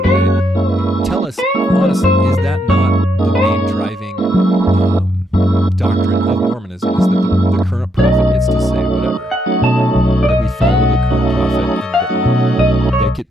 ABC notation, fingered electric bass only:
X:1
M:4/4
L:1/8
Q:"Swing 16ths" 1/4=91
K:B
V:1 name="Fingered electric bass" clef=bass
F,,4 z F, F,,2 | F,,4 z F, F,,2 | F,,4 z F, F,,2 | B,,,4 z B,, B,,,2 |
B,,,4 z B,, B,,,2 |]